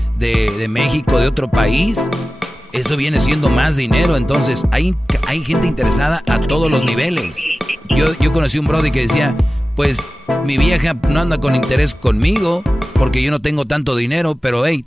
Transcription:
Already playing: A1
0.34 G1, cross-stick
0.48 cross-stick
0.78 C3 E3 A3 E4
1.07 F1 C3 F3 A3 E4
1.53 E1 C3 F3 A3 E4
1.96 C3 F3 A3 E4
2.13 cross-stick
2.42 cross-stick
2.86 cross-stick
3.15 F1 C3 F3 A3 E4
3.31 cross-stick
3.45 A1 C3 E3 A3 E4
3.90 G1 C3 E3 A3 E4
4.05 cross-stick
4.34 C3 E3 A3 E4, cross-stick
4.64 A1
5.10 G1, cross-stick
5.23 cross-stick
5.53 C3 E3 A3 E4
5.82 F1 C3 F3 A3 E4
6.28 E1 C3 F3 A3 E4
6.72 C3 F3 A3 E4
6.88 cross-stick
7.17 cross-stick
7.61 cross-stick
7.90 F1 C3 F3 A3 E4
8.07 cross-stick
8.20 A1 C3 E3 A3 E4, kick
8.66 G1 C3 E3 A3 E4, kick
8.80 cross-stick
9.09 C3 E3 A3 E4, cross-stick
9.39 A1, kick
9.85 G1, kick, cross-stick
9.99 cross-stick
10.28 C3 E3 A3 E4
10.58 F1 C3 F3 A3 E4, kick
11.03 E1 C3 F3 A3 E4, kick
11.47 C3 F3 A3 E4
11.63 cross-stick
11.77 kick
12.07 kick
12.22 kick
12.36 cross-stick
12.66 F1 C3 F3 A3 E4, kick
12.82 cross-stick
12.95 A1 C3 E3 A3 E4, kick

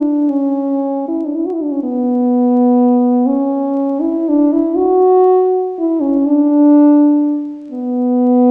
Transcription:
Already playing: D4
0.29 C#4
1.08 E4
1.25 D4
1.36 E4
1.46 F#4
1.53 E4
1.62 D4
1.71 C#4
1.83 B3
3.26 C#4
4.01 E4
4.29 D4
4.53 E4
4.77 F#4
5.79 E4
6.02 C#4
6.26 D4
7.71 B3

